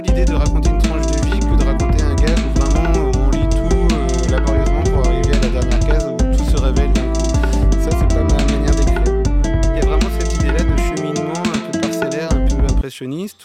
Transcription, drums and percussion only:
0.08 kick, closed hi-hat
0.27 closed hi-hat
0.36 kick
0.46 closed hi-hat
0.65 kick, closed hi-hat
0.84 snare, closed hi-hat
1.03 closed hi-hat
1.08 closed hi-hat
1.13 closed hi-hat
1.18 closed hi-hat
1.23 closed hi-hat
1.32 cross-stick
1.41 closed hi-hat
1.51 kick
1.61 closed hi-hat
1.80 closed hi-hat
1.89 kick
1.99 closed hi-hat
2.18 kick, closed hi-hat
2.27 snare
2.37 snare, closed hi-hat
2.56 kick, closed hi-hat
2.61 closed hi-hat
2.66 closed hi-hat
2.70 closed hi-hat
2.75 kick, closed hi-hat
2.85 cross-stick
2.94 closed hi-hat
3.13 kick, closed hi-hat
3.33 closed hi-hat
3.42 kick
3.51 closed hi-hat
3.71 kick, closed hi-hat
3.89 snare, closed hi-hat
4.09 closed hi-hat
4.14 closed hi-hat
4.18 closed hi-hat
4.23 closed hi-hat
4.29 closed hi-hat
4.38 cross-stick
4.47 closed hi-hat
4.57 kick
4.66 closed hi-hat
4.85 closed hi-hat
4.95 kick
5.04 closed hi-hat
5.24 kick, closed hi-hat
5.33 snare
5.42 cross-stick, snare, closed hi-hat
5.62 kick, closed hi-hat
5.71 snare, closed hi-hat
5.81 kick, closed hi-hat
5.91 cross-stick
6.00 closed hi-hat
6.19 kick, closed hi-hat
6.38 closed hi-hat
6.48 kick
6.57 closed hi-hat
6.76 kick, closed hi-hat
6.95 snare, closed hi-hat
7.15 closed hi-hat
7.20 closed hi-hat
7.24 closed hi-hat
7.29 closed hi-hat
7.34 closed hi-hat
7.43 cross-stick
7.53 closed hi-hat
7.62 kick
7.72 closed hi-hat
7.91 closed hi-hat
8.01 kick
8.10 closed hi-hat
8.29 kick, closed hi-hat
8.39 snare
8.48 snare, closed hi-hat
8.68 kick, closed hi-hat
8.72 closed hi-hat
8.77 closed hi-hat
8.82 closed hi-hat
8.87 kick, closed hi-hat
8.96 cross-stick
9.06 closed hi-hat
9.25 kick, closed hi-hat
9.44 closed hi-hat
9.54 kick
9.63 closed hi-hat
9.82 kick, closed hi-hat
10.01 snare, closed hi-hat
10.20 closed hi-hat
10.25 closed hi-hat
10.30 closed hi-hat
10.35 closed hi-hat
10.40 closed hi-hat
10.49 cross-stick
10.59 closed hi-hat
10.68 kick
10.78 closed hi-hat
10.97 closed hi-hat
11.16 closed hi-hat
11.35 closed hi-hat
11.45 snare
11.54 cross-stick, snare, closed hi-hat
11.73 closed hi-hat
11.83 snare, closed hi-hat
11.93 closed hi-hat
12.02 cross-stick
12.11 closed hi-hat
12.31 kick, closed hi-hat
12.50 closed hi-hat
12.59 kick
12.69 closed hi-hat

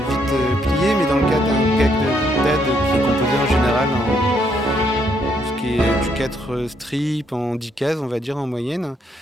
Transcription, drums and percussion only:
0.51 taiko low
0.65 taiko
1.22 taiko
1.65 taiko low
1.79 taiko
1.94 taiko low
2.79 taiko low
2.93 taiko
3.50 taiko
3.93 taiko low
4.07 taiko
4.22 taiko low
5.07 taiko low
5.21 taiko
5.79 taiko

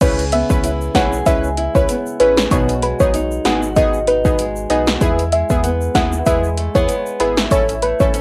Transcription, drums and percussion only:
0.01 kick, closed hi-hat, crash, shaker
0.19 closed hi-hat, shaker
0.32 closed hi-hat
0.50 kick, shaker
0.64 closed hi-hat, shaker
0.81 shaker
0.95 kick, snare, closed hi-hat, shaker
1.13 shaker
1.26 kick, closed hi-hat, shaker
1.44 shaker
1.57 closed hi-hat
1.75 kick, shaker
1.89 closed hi-hat, shaker
2.06 shaker
2.20 closed hi-hat
2.37 snare, shaker
2.51 kick, closed hi-hat, shaker
2.69 closed hi-hat, shaker
2.82 closed hi-hat
3.00 kick, shaker
3.14 closed hi-hat, shaker
3.31 shaker
3.45 snare, closed hi-hat, shaker
3.63 shaker
3.76 kick, closed hi-hat, shaker
3.94 shaker
4.07 closed hi-hat
4.25 kick, shaker
4.39 closed hi-hat, shaker
4.56 shaker
4.70 closed hi-hat
4.87 snare, shaker
5.01 kick, closed hi-hat, shaker
5.19 closed hi-hat, shaker
5.32 closed hi-hat
5.50 kick, shaker
5.64 closed hi-hat, shaker
5.81 shaker
5.95 kick, snare, closed hi-hat, shaker
6.12 shaker
6.26 kick, closed hi-hat, shaker
6.44 shaker
6.57 closed hi-hat
6.75 kick, shaker
6.89 closed hi-hat, shaker
7.06 shaker
7.20 closed hi-hat
7.37 snare, shaker
7.51 kick, closed hi-hat, shaker
7.69 closed hi-hat, shaker
7.82 closed hi-hat
8.00 kick, shaker
8.14 closed hi-hat, shaker

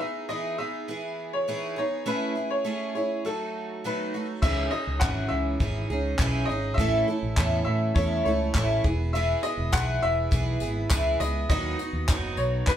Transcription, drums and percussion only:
4.42 kick, crash
5.02 kick, clap
5.60 kick
6.19 kick, clap
6.78 kick
7.37 kick, clap
7.96 kick
8.55 kick, clap
8.84 kick
9.43 tambourine
9.72 kick, clap, tambourine
10.32 kick, tambourine
10.60 tambourine
10.90 kick, clap, tambourine
11.21 tambourine
11.50 kick
11.79 tambourine
12.08 kick, clap, tambourine
12.37 tambourine
12.67 kick, clap, tambourine

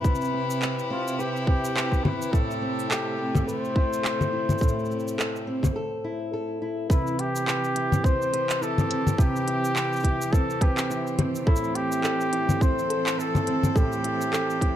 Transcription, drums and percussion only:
0.04 kick, shaker
0.15 shaker
0.21 shaker
0.24 shaker
0.50 shaker
0.62 clap, shaker
0.79 shaker
1.08 shaker
1.20 shaker
1.36 shaker
1.47 kick
1.65 shaker
1.77 clap, shaker
1.92 kick, shaker
2.05 low conga
2.22 shaker
2.33 kick, shaker
2.51 shaker
2.79 shaker
2.91 clap, shaker
3.35 kick, low conga, shaker
3.49 shaker
3.65 shaker
3.76 kick
3.93 shaker
4.05 clap, shaker
4.21 low conga, shaker
4.49 low conga, shaker
4.58 kick, shaker
4.62 shaker
4.68 shaker
4.79 shaker
4.85 shaker
4.91 shaker
5.00 shaker
5.08 shaker
5.19 clap, shaker
5.36 shaker
5.63 kick, low conga, shaker
6.90 kick, shaker
7.07 shaker
7.19 closed hi-hat
7.36 shaker
7.48 clap, shaker
7.64 shaker
7.76 closed hi-hat
7.92 low conga, shaker
8.04 kick, shaker
8.22 shaker
8.34 closed hi-hat
8.50 clap, shaker
8.63 shaker
8.78 low conga, shaker
8.91 closed hi-hat
9.07 low conga, shaker
9.18 kick, shaker
9.36 shaker
9.48 closed hi-hat
9.65 shaker
9.76 clap, shaker
9.93 shaker
9.96 shaker
10.00 shaker
10.03 kick, closed hi-hat, shaker
10.22 shaker
10.33 kick, shaker
10.50 shaker
10.61 kick, closed hi-hat
10.77 clap, shaker
10.91 shaker
11.07 shaker
11.19 closed hi-hat, low conga
11.35 shaker
11.47 kick
11.56 shaker
11.64 shaker
11.75 closed hi-hat
11.92 shaker
12.04 clap, shaker
12.21 shaker
12.33 closed hi-hat
12.49 low conga, shaker
12.61 kick, shaker
12.79 shaker
12.90 closed hi-hat
13.06 clap, shaker
13.20 shaker
13.35 low conga, shaker
13.47 closed hi-hat
13.63 low conga, shaker
13.76 kick, shaker
13.92 shaker
14.04 closed hi-hat
14.21 shaker
14.33 clap, shaker
14.50 shaker
14.61 kick, closed hi-hat

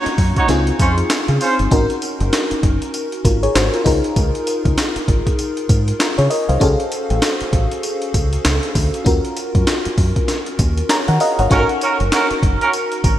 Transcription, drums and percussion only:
0.06 closed hi-hat
0.18 kick, open hi-hat
0.36 kick, closed hi-hat
0.48 snare, closed hi-hat, tambourine
0.67 closed hi-hat
0.79 kick, closed hi-hat, tambourine
0.98 closed hi-hat
1.10 snare, clap, closed hi-hat, tambourine
1.28 closed hi-hat
1.41 open hi-hat, tambourine
1.59 closed hi-hat
1.71 kick, closed hi-hat, tambourine
1.90 closed hi-hat
2.02 closed hi-hat, tambourine
2.20 closed hi-hat
2.33 snare, clap, closed hi-hat, tambourine
2.51 closed hi-hat
2.63 kick, closed hi-hat
2.82 closed hi-hat
2.94 closed hi-hat, tambourine
3.12 closed hi-hat
3.25 kick, closed hi-hat, tambourine
3.43 closed hi-hat
3.55 snare, clap, closed hi-hat, tambourine
3.74 closed hi-hat
3.86 kick, open hi-hat, tambourine
4.04 closed hi-hat
4.16 kick, closed hi-hat, tambourine
4.35 closed hi-hat
4.47 closed hi-hat, tambourine
4.65 kick, closed hi-hat
4.78 snare, clap, closed hi-hat, tambourine
4.96 closed hi-hat
5.08 kick, closed hi-hat
5.27 kick, closed hi-hat
5.39 closed hi-hat, tambourine
5.57 closed hi-hat
5.69 kick, closed hi-hat, tambourine
5.88 closed hi-hat
6.00 snare, clap, closed hi-hat, tambourine
6.19 closed hi-hat
6.31 open hi-hat, tambourine
6.49 closed hi-hat
6.61 kick, closed hi-hat, tambourine
6.80 closed hi-hat
6.92 closed hi-hat, tambourine
7.10 closed hi-hat
7.22 snare, clap, closed hi-hat, tambourine
7.41 closed hi-hat
7.53 kick, closed hi-hat
7.71 closed hi-hat
7.83 closed hi-hat, tambourine
8.02 closed hi-hat
8.14 kick, closed hi-hat, tambourine
8.33 closed hi-hat
8.45 snare, clap, closed hi-hat, tambourine
8.63 closed hi-hat
8.75 kick, open hi-hat, tambourine
8.94 closed hi-hat
9.06 kick, closed hi-hat, tambourine
9.25 closed hi-hat
9.37 closed hi-hat, tambourine
9.55 kick, closed hi-hat
9.67 snare, clap, closed hi-hat, tambourine
9.85 closed hi-hat
9.98 kick, open hi-hat
10.16 kick, closed hi-hat
10.28 snare, closed hi-hat, tambourine
10.46 closed hi-hat
10.59 kick, closed hi-hat, tambourine
10.77 closed hi-hat
10.89 snare, clap, closed hi-hat, tambourine
11.08 closed hi-hat
11.20 open hi-hat, tambourine
11.39 closed hi-hat
11.51 kick, closed hi-hat, tambourine
11.69 closed hi-hat
11.81 closed hi-hat, tambourine
12.00 closed hi-hat
12.12 snare, clap, closed hi-hat, tambourine
12.31 closed hi-hat
12.43 kick, closed hi-hat
12.61 closed hi-hat
12.73 closed hi-hat, tambourine
12.92 closed hi-hat
13.04 kick, closed hi-hat, tambourine

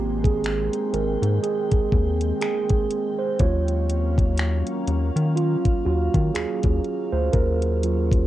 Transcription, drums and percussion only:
0.24 kick, closed hi-hat
0.44 finger snap, closed hi-hat
0.73 closed hi-hat
0.94 closed hi-hat
1.23 closed hi-hat
1.44 closed hi-hat
1.71 kick, closed hi-hat
1.92 kick
2.21 closed hi-hat
2.41 finger snap, closed hi-hat
2.70 kick, closed hi-hat
2.91 closed hi-hat
3.40 kick, closed hi-hat
3.68 closed hi-hat
3.90 closed hi-hat
4.18 kick, closed hi-hat
4.37 finger snap, closed hi-hat
4.67 closed hi-hat
4.88 closed hi-hat
5.17 closed hi-hat
5.37 closed hi-hat
5.65 kick, closed hi-hat
6.14 kick, closed hi-hat
6.35 finger snap, closed hi-hat
6.63 kick, closed hi-hat
6.85 closed hi-hat
7.33 kick, closed hi-hat
7.62 closed hi-hat
7.83 closed hi-hat
8.11 kick, closed hi-hat

